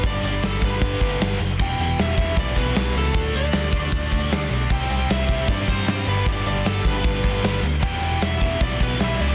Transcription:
<<
  \new Staff \with { instrumentName = "Lead electric guitar" } { \time 4/4 \key e \minor \tempo 4 = 154 d''8 d''8 a'8 b'2 r8 | g''8 g''8 e''4 d''8 b'4 a'8~ | a'8 d''2. r8 | g''8 g''8 e''4 d''8 c''4 b'8 |
d''8 d''8 a'8 b'2 r8 | g''4 e''4 d''8 b'8 e''8 d''8 | }
  \new Staff \with { instrumentName = "Distorted electric guitar" } { \clef bass \time 4/4 \key e \minor r1 | r1 | r1 | <c g c' e'>2.~ <c g c' e'>8 <g, d g b d'>8~ |
<g, d g b d'>2. <g, d g b d'>8 r8 | <e g b e'>2.~ <e g b e'>8 <e g b e'>8 | }
  \new Staff \with { instrumentName = "Distorted electric guitar" } { \clef bass \time 4/4 \key e \minor <g, d g>4 <g, d g>4. <g, d g>4 r8 | <e, b, e>4. <e, b, e>4. <e, b, e>4 | <d a d'>4. <d a d'>4. <d a d'>4 | <c g c'>4. <c g c'>4. <c g c'>8 <g, d g>8~ |
<g, d g>4 <g, d g>4. <g, d g>4 r8 | <e, b, e>4. <e, b, e>4. <e, b, e>4 | }
  \new Staff \with { instrumentName = "Picked electric bass" } { \clef bass \time 4/4 \key e \minor g,,8 g,,8 g,,8 g,,8 g,,8 g,,8 g,,8 fis,,8 | e,,8 e,,8 e,,8 e,,8 b,,8 b,,8 b,,8 cis,8 | d,8 d,8 d,8 d,8 d,8 d,8 d,8 b,,8 | c,8 c,8 c,8 c,8 g,8 g,8 g,8 g,,8 |
g,,8 g,,8 g,,8 g,,8 g,,8 g,,8 g,,8 d,8 | e,,8 e,,8 e,,8 e,,8 b,,8 b,,8 b,,8 cis,8 | }
  \new DrumStaff \with { instrumentName = "Drums" } \drummode { \time 4/4 <cymc bd>8 cymc8 <cymc sn>8 <cymc bd>8 <cymc bd>8 <cymc bd>8 <cymc sn>8 cymc8 | <cymc bd>8 cymc8 <cymc sn>8 <cymc bd>8 <cymc bd>8 <cymc bd>8 <cymc sn>8 cymc8 | <cymc bd>8 cymc8 <cymc sn>8 <cymc bd>8 <cymc bd>8 <cymc bd>8 <cymc sn>8 cymc8 | <cymc bd>8 cymc8 <cymc sn>8 <cymc bd>8 <cymc bd>8 <cymc bd>8 <cymc sn>8 cymc8 |
<cymc bd>8 cymc8 <cymc sn>8 <cymc bd>8 <cymc bd>8 <cymc bd>8 <cymc sn>8 cymc8 | <cymc bd>8 cymc8 <cymc sn>8 <cymc bd>8 <cymc bd>8 <cymc bd>8 <cymc sn>8 cymc8 | }
>>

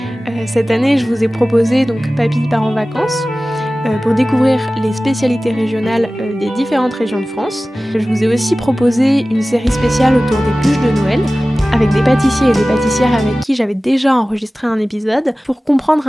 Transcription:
<<
  \new Staff \with { instrumentName = "Flugelhorn" } { \time 6/8 \key d \major \tempo 4. = 62 r2. | r4. b'8 a'4 | a'2 r4 | r2. |
r2. | b'4 a'4. r8 | g'8 g'4 b'4 r8 | }
  \new Staff \with { instrumentName = "Clean electric guitar" } { \time 6/8 \key d \major a,8 d'8 fis'8 a,8 e'8 cis'8 | d8 e'8 fis'8 e8 e'8 a8 | a,8 e'8 a'8 a8 e'8 cis'8 | g8 g'8 b'8 d'8 g'8 d'8 |
a,8 fis'8 a'8 a,8 e'8 cis'8 | d8 d'8 a'8 d'8 a8 a'8 | d8 d'8 g'8 d'8 b8 g'8 | }
  \new Staff \with { instrumentName = "String section" } { \clef bass \time 6/8 \key d \major << { r2. | r2. | r2. | r2. |
r2. | <a, fis fis'>2. | <b, g g'>2. | } \\ { r2. | r2. | r2. | r2. |
r2. | <d d'>2.~ | <d d'>2. | } >> }
  \new Staff \with { instrumentName = "Fingered electric bass" } { \clef bass \time 6/8 \key d \major r2. | r2. | r2. | r2. |
r2. | d,4 d,2 | d,4 d,2 | }
  \new DrumStaff \with { instrumentName = "Drums" } \drummode { \time 6/8 r4. r4. | r4. r4. | r4. r4. | r4. r4. |
r4. r4. | <cymc bd>8 hh8 hh8 <hh sn>8 hh8 hh8 | <hh bd>8 hh8 hh8 <hh sn>8 hh8 hh8 | }
>>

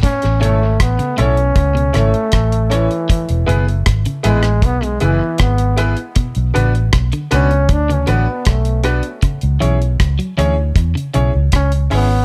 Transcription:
<<
  \new Staff \with { instrumentName = "Upright piano" } { \time 4/4 \key a \major \tempo 4 = 78 r8 <cis' e' a' cis''>16 r8. <cis' e' a' cis''>16 r8 <a' cis''>16 <cis' e' a' cis''>16 r8. <cis' e' a' cis''>16 r16 | r8 <b e' gis' b'>16 r8. <b e' gis' b'>16 r8. <b e' gis' b'>16 r8. <b e' gis' b'>16 r16 | r8 <b d' fis' b'>16 r8. <b d' fis' b'>16 r8 <fis' b'>16 <b d' fis' b'>16 r8. <b d' fis' b'>16 r16 | r8 <cis' e' gis' cis''>16 r8. <cis' e' gis' cis''>16 r8. <cis' e' gis' cis''>16 r8. <cis' e' gis' cis''>16 r16 | }
  \new Staff \with { instrumentName = "Trombone" } { \time 4/4 \key a \major cis'8 a8 b8 cis'4 a4 e8~ | e8 r4 gis8 b16 gis16 e8 b8 r8 | r4. cis'8 d'16 cis'16 b8 a8 r8 | r2. cis'8 b8 | }
  \new Staff \with { instrumentName = "Clean electric guitar" } { \clef bass \time 4/4 \key a \major a,16 r16 b,16 r8 cis16 a,16 r8 b,16 cis16 r4 r16 | e16 r16 b,16 r8 cis16 gis,16 r8 b,16 cis16 r4 r16 | b,16 r16 cis16 r8 d16 b,16 r8 cis16 d16 r4 r16 | cis16 r16 e16 r8 fis16 e16 r8 cis16 cis16 r4 r16 | }
  \new Staff \with { instrumentName = "Fingered electric bass" } { \clef bass \time 4/4 \key a \major r16 a,,16 gis,,8 a,,16 r16 b,,8 cis,8 gis,,16 r16 a,,8. r16 | r16 e,,16 fis,,8 gis,,16 r16 a,,8 b,,8 fis,,16 r16 gis,,8. r16 | r16 b,,16 a,,8 b,,16 r16 cis,8 d,8 a,,16 r16 b,,8. r16 | r16 cis,16 b,,8 cis,16 r16 d,8 e,16 r16 b,,16 cis,16 cis,8 gis,,8 | }
  \new DrumStaff \with { instrumentName = "Drums" } \drummode { \time 4/4 <hh bd>16 hh16 hh8 <hh bd ss>16 hh16 hh16 hh16 <hh bd>16 hh16 <hh ss>16 hh16 <hh bd ss>16 hh16 hh16 hh16 | <hh bd>16 hh16 hh16 hh16 <hh bd ss>16 hh16 hh16 <hh ss>16 <hh bd>16 hh16 hh8 <hh bd ss>16 hh16 hh16 hh16 | <hh bd>16 hh16 hh16 hh16 <hh bd ss>16 hh16 hh16 hh16 <hh bd>16 hh16 hh8 <hh bd ss>16 hh16 hh16 hh16 | <hh bd>16 hh16 hh16 hh16 <hh bd ss>16 hh16 hh8 <hh bd>16 hh16 hh8 <hh bd ss>16 hh16 hho8 | }
>>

